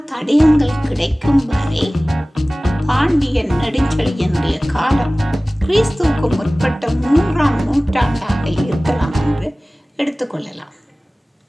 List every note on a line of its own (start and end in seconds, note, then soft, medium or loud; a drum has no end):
0.39 1.12 G#1 medium
0.39 0.54 D#3 medium
0.39 0.54 A#3 medium
0.39 0.54 C#4 medium
0.39 0.53 F#4 medium
0.39 muted clean electric guitar stroke medium
0.39 kick medium
0.39 closed hi-hat medium
0.39 shekere medium
0.55 0.77 D#3 medium
0.55 muted clean electric guitar stroke soft
0.68 0.83 C#4 medium
0.68 0.81 F#4 medium
0.68 muted clean electric guitar stroke medium
0.68 closed hi-hat soft
0.68 shekere medium
0.82 muted clean electric guitar stroke soft
0.82 snare medium
0.82 closed hi-hat soft
0.82 shekere soft
0.96 muted clean electric guitar stroke soft
0.96 closed hi-hat medium
0.96 shekere medium
1.11 kick medium
1.23 1.36 G#1 medium
1.23 1.47 C#3 medium
1.23 1.38 D#3 medium
1.23 1.36 C#4 medium
1.23 muted clean electric guitar stroke medium
1.23 closed hi-hat soft
1.23 shekere soft
1.36 muted clean electric guitar stroke soft
1.36 shekere medium
1.51 1.76 G#1 medium
1.51 1.66 D#3 medium
1.51 1.67 C#4 medium
1.51 1.64 F#4 medium
1.51 muted clean electric guitar stroke medium
1.51 kick medium
1.51 closed hi-hat medium
1.51 shekere medium
1.66 1.78 D#3 medium
1.66 muted clean electric guitar stroke soft
1.79 1.92 F#3 medium
1.79 muted clean electric guitar stroke soft
1.79 snare medium
1.79 closed hi-hat soft
1.79 shekere medium
1.95 2.19 D#2 medium
1.95 2.17 F3 medium
1.95 closed hi-hat soft
1.95 shekere soft
2.08 2.23 D#3 medium
2.08 2.21 A#3 medium
2.08 2.21 C#4 medium
2.08 2.21 F#4 medium
2.08 closed hi-hat medium
2.08 shekere medium
2.22 muted clean electric guitar stroke soft
2.35 2.50 C#2 medium
2.35 2.59 D#3 medium
2.35 muted clean electric guitar stroke soft
2.35 closed hi-hat soft
2.35 shekere medium
2.50 2.63 C#4 medium
2.50 2.63 F#4 medium
2.50 muted clean electric guitar stroke soft
2.50 closed hi-hat soft
2.50 shekere soft
2.63 3.37 G#1 medium
2.63 2.79 D#3 medium
2.63 2.76 F3 medium
2.63 2.79 A#3 medium
2.63 2.79 C#4 medium
2.63 2.78 F#4 medium
2.63 kick medium
2.63 closed hi-hat medium
2.63 shekere medium
2.79 3.02 D#3 medium
2.79 muted clean electric guitar stroke soft
2.93 3.08 D#3 medium
2.93 3.06 A#3 medium
2.93 3.06 C#4 medium
2.93 3.06 F#4 medium
2.93 closed hi-hat soft
2.93 shekere medium
3.07 muted clean electric guitar stroke soft
3.07 snare medium
3.07 closed hi-hat soft
3.07 shekere soft
3.21 muted clean electric guitar stroke soft
3.21 closed hi-hat medium
3.21 shekere medium
3.36 kick medium
3.49 3.62 G#1 medium
3.49 3.73 C#3 medium
3.49 3.64 D#3 medium
3.49 3.64 A#3 medium
3.49 3.65 F#4 medium
3.49 kick medium
3.49 open hi-hat medium
3.49 shekere soft
3.63 muted clean electric guitar stroke soft
3.63 shekere medium
3.78 4.02 G#1 medium
3.78 3.93 D#3 medium
3.78 3.92 A#3 medium
3.78 3.92 C#4 medium
3.78 3.92 F#4 medium
3.78 kick medium
3.78 closed hi-hat medium
3.78 shekere medium
3.92 4.03 D#3 medium
3.92 muted clean electric guitar stroke soft
4.06 4.17 F#3 medium
4.06 muted clean electric guitar stroke soft
4.06 snare medium
4.06 closed hi-hat soft
4.06 shekere medium
4.20 4.45 D#2 medium
4.20 4.43 F3 medium
4.20 closed hi-hat soft
4.20 shekere soft
4.34 4.49 D#3 medium
4.34 4.49 A#3 medium
4.34 4.48 C#4 medium
4.34 4.48 F#4 medium
4.34 closed hi-hat medium
4.34 shekere medium
4.49 muted clean electric guitar stroke soft
4.49 kick medium
4.49 snare medium
4.62 4.75 C#2 medium
4.62 4.85 D#3 medium
4.62 muted clean electric guitar stroke soft
4.62 kick medium
4.62 snare soft
4.62 closed hi-hat soft
4.62 shekere medium
4.76 4.90 A#3 soft
4.76 4.90 C#4 soft
4.76 4.90 F#4 medium
4.76 shekere soft
4.90 5.63 G#1 medium
4.90 5.05 D#3 medium
4.90 5.02 F3 medium
4.90 5.05 A#3 medium
4.90 5.04 C#4 medium
4.90 5.04 F#4 medium
4.90 kick medium
4.90 closed hi-hat medium
4.90 high conga soft
4.90 shekere medium
5.05 5.28 D#3 medium
5.05 muted clean electric guitar stroke soft
5.19 5.34 D#3 medium
5.19 5.33 A#3 medium
5.19 5.32 C#4 medium
5.19 5.32 F#4 medium
5.19 snare soft
5.19 closed hi-hat soft
5.19 shekere medium
5.33 muted clean electric guitar stroke soft
5.33 snare medium
5.33 closed hi-hat soft
5.33 high conga medium
5.33 shekere soft
5.47 muted clean electric guitar stroke soft
5.47 closed hi-hat medium
5.47 high conga soft
5.47 shekere medium
5.61 kick medium
5.61 high conga medium
5.75 5.88 G#1 medium
5.75 5.98 C#3 medium
5.75 5.90 D#3 medium
5.75 5.89 A#3 medium
5.75 5.88 C#4 medium
5.75 5.89 F#4 medium
5.75 closed hi-hat soft
5.75 high conga medium
5.75 shekere soft
5.90 muted clean electric guitar stroke soft
5.90 shekere medium
6.03 6.28 G#1 medium
6.03 6.18 D#3 medium
6.03 6.17 A#3 medium
6.03 6.17 C#4 medium
6.03 6.16 F#4 medium
6.03 kick medium
6.03 closed hi-hat medium
6.03 high conga soft
6.03 shekere medium
6.18 6.29 D#3 medium
6.18 muted clean electric guitar stroke soft
6.31 6.43 F#3 medium
6.31 muted clean electric guitar stroke soft
6.31 snare medium
6.31 closed hi-hat soft
6.31 high conga medium
6.31 shekere medium
6.45 6.70 D#2 medium
6.45 6.68 F3 medium
6.45 snare soft
6.45 closed hi-hat soft
6.45 shekere soft
6.60 6.75 D#3 medium
6.60 6.75 A#3 medium
6.60 6.74 F#4 medium
6.60 closed hi-hat medium
6.60 high conga medium
6.60 shekere medium
6.76 muted clean electric guitar stroke soft
6.87 7.01 C#2 medium
6.87 7.11 D#3 medium
6.87 muted clean electric guitar stroke soft
6.87 closed hi-hat soft
6.87 shekere medium
7.02 7.17 A#3 soft
7.02 7.17 C#4 medium
7.02 7.17 F#4 medium
7.02 closed hi-hat medium
7.02 shekere soft
7.15 7.89 G#1 loud
7.15 7.32 D#3 medium
7.15 7.28 F3 medium
7.15 7.31 A#3 medium
7.15 7.31 C#4 medium
7.15 7.31 F#4 medium
7.15 kick medium
7.15 closed hi-hat medium
7.15 high conga soft
7.15 shekere medium
7.30 7.53 D#3 medium
7.30 muted clean electric guitar stroke soft
7.44 7.60 D#3 medium
7.44 7.60 A#3 medium
7.44 7.59 C#4 medium
7.44 7.59 F#4 medium
7.44 closed hi-hat soft
7.44 shekere medium
7.58 muted clean electric guitar stroke soft
7.58 snare medium
7.58 closed hi-hat soft
7.58 high conga medium
7.58 shekere soft
7.73 muted clean electric guitar stroke soft
7.73 closed hi-hat medium
7.73 high conga soft
7.73 shekere medium
7.87 kick medium
7.87 high conga medium
8.01 8.14 G#1 medium
8.01 8.24 C#3 medium
8.01 8.16 D#3 medium
8.01 8.16 A#3 medium
8.01 8.14 F#4 medium
8.01 muted clean electric guitar stroke medium
8.01 kick medium
8.01 open hi-hat medium
8.01 shekere soft
8.15 muted clean electric guitar stroke soft
8.15 shekere medium
8.28 8.54 G#1 medium
8.28 8.44 D#3 medium
8.28 8.43 A#3 medium
8.28 8.43 C#4 medium
8.28 8.42 F#4 medium
8.28 kick medium
8.28 closed hi-hat medium
8.28 high conga medium
8.28 shekere medium
8.43 8.55 D#3 medium
8.43 muted clean electric guitar stroke soft
8.56 8.70 F#3 medium
8.56 muted clean electric guitar stroke soft
8.56 snare medium
8.56 closed hi-hat soft
8.56 low conga medium
8.56 shekere medium
8.72 8.96 D#2 loud
8.72 8.95 F3 medium
8.72 snare soft
8.72 closed hi-hat soft
8.72 low conga medium
8.72 shekere soft
8.85 9.00 D#3 medium
8.85 8.99 A#3 medium
8.85 8.99 C#4 medium
8.85 8.98 F#4 medium
8.85 closed hi-hat medium
8.85 low conga medium
8.85 shekere medium
9.00 muted clean electric guitar stroke soft
9.00 kick medium
9.00 snare medium
9.00 low conga medium
9.12 9.41 G#1 loud
9.12 9.32 G#2 medium
9.12 9.36 D#3 medium
9.12 9.37 G#3 medium
9.12 9.37 C4 medium
9.12 9.38 G#4 medium
9.12 kick medium
9.12 low conga medium
9.12 shekere medium
9.16 crash medium